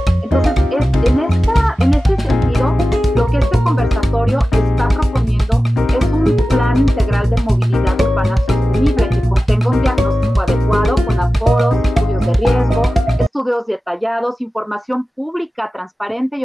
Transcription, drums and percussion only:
0.06 kick loud
0.06 cross-stick medium
0.06 ride medium
0.31 ride medium
0.44 kick medium
0.44 cross-stick medium
0.44 ride medium
0.56 kick medium
0.56 cross-stick medium
0.56 ride medium
0.81 cross-stick medium
0.81 ride medium
0.94 kick medium
0.94 ride medium
1.06 kick loud
1.06 cross-stick medium
1.06 ride medium
1.31 cross-stick medium
1.31 ride medium
1.44 kick medium
1.44 ride medium
1.56 kick medium
1.56 cross-stick medium
1.56 ride medium
1.80 cross-stick medium
1.80 ride medium
1.93 kick medium
1.93 ride medium
2.05 kick loud
2.05 high tom medium
2.18 snare medium
2.30 kick medium
2.42 floor tom medium
2.55 kick medium
2.55 cross-stick medium
2.55 closed hi-hat medium
2.67 closed hi-hat soft
2.79 cross-stick medium
2.79 closed hi-hat soft
2.92 kick medium
2.92 cross-stick medium
3.04 kick loud
3.04 closed hi-hat medium
3.16 cross-stick medium
3.16 closed hi-hat soft
3.28 closed hi-hat medium
3.41 kick medium
3.41 cross-stick medium
3.41 closed hi-hat soft
3.53 kick medium
3.53 closed hi-hat medium
3.66 cross-stick medium
3.66 closed hi-hat soft
3.78 closed hi-hat medium
3.91 kick medium
3.91 cross-stick medium
3.91 closed hi-hat soft
4.03 kick loud
4.03 cross-stick medium
4.03 closed hi-hat medium
4.28 cross-stick medium
4.28 closed hi-hat medium
4.41 kick medium
4.53 kick medium
4.53 cross-stick medium
4.53 closed hi-hat medium
4.65 closed hi-hat soft
4.77 cross-stick medium
4.77 closed hi-hat medium
4.90 kick medium
4.90 cross-stick medium
4.90 closed hi-hat soft
5.02 kick loud
5.02 closed hi-hat medium
5.16 cross-stick medium
5.27 closed hi-hat medium
5.39 kick medium
5.39 cross-stick medium
5.39 closed hi-hat soft
5.52 kick medium
5.52 closed hi-hat medium
5.65 cross-stick medium
5.77 closed hi-hat medium
5.89 kick medium
5.89 cross-stick medium
5.89 closed hi-hat soft
6.01 kick loud
6.01 cross-stick medium
6.01 closed hi-hat medium
6.14 closed hi-hat soft
6.26 cross-stick medium
6.26 closed hi-hat medium
6.38 kick medium
6.38 closed hi-hat soft
6.50 kick medium
6.50 cross-stick medium
6.50 closed hi-hat medium
6.63 closed hi-hat soft
6.75 cross-stick medium
6.75 closed hi-hat medium
6.88 kick medium
6.88 cross-stick medium
6.99 kick loud
6.99 closed hi-hat medium
7.12 cross-stick medium
7.12 closed hi-hat soft
7.24 closed hi-hat medium
7.37 kick medium
7.37 cross-stick medium
7.37 closed hi-hat soft
7.49 kick medium
7.49 closed hi-hat medium
7.61 cross-stick medium
7.61 closed hi-hat soft
7.74 closed hi-hat medium
7.87 kick medium
7.87 cross-stick medium
7.87 closed hi-hat soft
7.99 kick loud
7.99 cross-stick medium
7.99 closed hi-hat medium
8.24 cross-stick medium
8.24 closed hi-hat medium
8.37 kick medium
8.49 kick medium
8.49 cross-stick medium
8.49 closed hi-hat medium
8.62 closed hi-hat soft
8.74 cross-stick medium
8.74 closed hi-hat medium
8.86 kick medium
8.86 cross-stick medium
8.86 closed hi-hat soft
8.98 kick loud
8.98 closed hi-hat medium
9.12 cross-stick medium
9.23 closed hi-hat medium
9.36 kick medium
9.36 cross-stick medium
9.36 closed hi-hat soft
9.48 kick medium
9.48 closed hi-hat medium
9.61 cross-stick medium
9.73 closed hi-hat medium
9.85 kick medium
9.85 cross-stick medium
9.85 closed hi-hat soft
9.98 kick loud
9.98 cross-stick medium
9.98 closed hi-hat medium
10.10 closed hi-hat soft
10.22 cross-stick medium
10.22 closed hi-hat medium
10.35 kick medium
10.35 closed hi-hat soft
10.47 kick medium
10.47 cross-stick medium
10.47 closed hi-hat medium
10.60 closed hi-hat soft
10.72 cross-stick medium
10.72 closed hi-hat medium
10.85 kick medium
10.85 cross-stick medium
10.97 kick loud
10.97 closed hi-hat medium
11.10 cross-stick medium
11.10 closed hi-hat soft
11.22 closed hi-hat medium
11.34 kick medium
11.34 cross-stick medium
11.34 closed hi-hat soft
11.46 kick medium
11.46 closed hi-hat medium
11.59 cross-stick medium
11.59 closed hi-hat soft
11.71 closed hi-hat medium
11.84 kick medium
11.84 cross-stick medium
11.84 closed hi-hat soft
11.96 kick loud
11.96 cross-stick medium
11.96 closed hi-hat medium
12.21 cross-stick medium
12.21 closed hi-hat medium
12.34 kick medium
12.47 kick medium
12.47 cross-stick medium
12.47 closed hi-hat medium
12.59 closed hi-hat soft
12.71 cross-stick medium
12.71 closed hi-hat medium
12.84 kick medium
12.84 cross-stick medium
12.84 closed hi-hat soft
12.96 kick loud
12.96 closed hi-hat medium
13.09 cross-stick medium
13.21 closed hi-hat medium

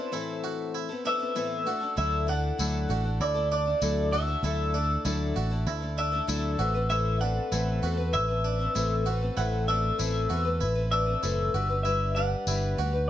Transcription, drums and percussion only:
2.59 tambourine medium
3.82 tambourine loud
5.05 tambourine loud
6.29 tambourine loud
7.52 tambourine loud
8.76 tambourine medium
9.99 tambourine medium
11.23 tambourine medium
12.47 tambourine medium

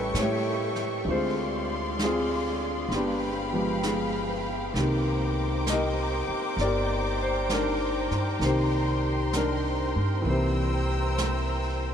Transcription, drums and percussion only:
0.15 brush sweep soft
0.15 snare soft
0.15 hi-hat pedal soft
0.76 snare soft
1.07 brush sweep soft
1.99 brush sweep soft
1.99 snare soft
1.99 hi-hat pedal soft
2.91 brush sweep soft
2.91 snare soft
3.83 brush sweep soft
3.83 snare soft
3.83 hi-hat pedal soft
4.75 brush sweep soft
4.75 snare soft
5.67 brush sweep soft
5.67 snare soft
5.67 hi-hat pedal medium
6.58 brush sweep soft
6.58 snare soft
7.50 brush sweep soft
7.50 snare soft
7.50 hi-hat pedal soft
8.11 snare soft
8.41 brush sweep soft
8.41 snare soft
9.33 brush sweep soft
9.33 snare soft
9.33 hi-hat pedal soft
10.25 brush sweep soft
11.18 brush sweep soft
11.18 snare soft
11.18 hi-hat pedal soft

